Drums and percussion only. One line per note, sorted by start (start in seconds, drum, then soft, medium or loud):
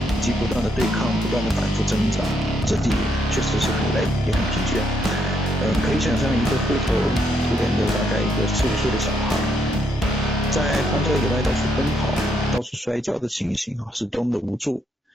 0.09 kick loud
0.09 crash medium
0.51 crash medium
0.80 snare loud
0.80 crash medium
1.21 crash medium
1.50 kick loud
1.50 crash medium
1.92 crash medium
2.23 snare medium
2.42 high tom medium
2.62 mid tom medium
2.77 floor tom loud
2.91 kick loud
2.91 crash medium
3.34 crash medium
3.62 snare loud
3.62 crash medium
4.05 crash medium
4.33 kick loud
4.33 crash medium
4.57 snare soft
4.75 crash medium
5.04 snare loud
5.04 crash medium
5.46 crash medium
5.75 kick loud
5.75 crash medium
6.16 crash medium
6.45 snare loud
6.45 crash medium
6.87 kick loud
6.87 crash medium
7.16 kick loud
7.16 crash medium
7.40 snare soft
7.58 crash medium
7.87 snare loud
7.87 crash medium
8.30 crash medium
8.59 kick loud
8.59 crash medium
9.02 crash medium
9.30 snare loud
9.30 crash medium
9.73 crash medium
10.02 kick loud
10.02 crash medium
10.44 crash medium
10.73 snare loud
10.73 crash medium
11.16 crash medium
11.45 kick loud
11.45 crash medium
11.87 crash medium
12.16 snare loud
12.16 crash medium